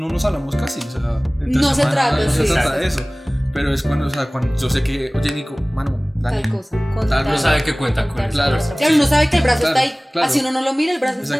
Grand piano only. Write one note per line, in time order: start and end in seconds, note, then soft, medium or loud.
0.09 0.43 C4 medium
0.09 0.43 F4 medium
0.09 0.43 D5 medium
0.52 1.43 C4 medium
0.52 1.43 F4 medium
0.52 1.43 D5 medium
2.11 2.34 C4 medium
2.11 2.34 F4 medium
2.11 2.34 D5 medium
2.40 2.74 C4 medium
2.40 2.74 F4 medium
2.40 2.74 G4 medium
2.83 3.62 C4 medium
2.83 3.63 F4 medium
2.83 3.63 D5 medium
3.84 4.42 C4 medium
3.84 4.42 F4 medium
3.84 4.42 D5 medium
4.42 5.00 A3 medium
4.42 5.00 G4 medium
4.42 5.00 C5 loud
5.14 6.05 A3 medium
5.14 6.05 G4 medium
5.14 6.05 D5 medium
6.73 6.95 A3 medium
6.73 6.96 G4 medium
6.73 6.96 A4 medium
7.01 7.36 A3 medium
7.01 7.36 G4 medium
7.01 7.36 C5 medium
7.45 8.24 A3 medium
7.45 8.24 G4 medium
7.45 8.24 C5 medium
7.88 8.15 A5 medium
8.17 8.57 G5 medium
8.46 9.14 A3 medium
8.46 9.14 G4 medium
8.46 9.14 C5 medium
8.60 8.74 F5 medium
8.75 9.29 E5 medium
9.33 9.59 C4 medium
9.33 9.59 F4 medium
9.33 9.59 D5 medium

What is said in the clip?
no nos hablamos casi, o sea, entre No se semana trata, no se sí. trata de eso. Pero es cuando, o sea, cuando yo sé que, oye, Nico, mano, Dani, Tal cosa. Contar- No sabe que cuenta con la Claro. Claro, Sí. uno sabe que el brazo Claro, está ahí. claro. Así uno no lo mira, el brazo está ahí.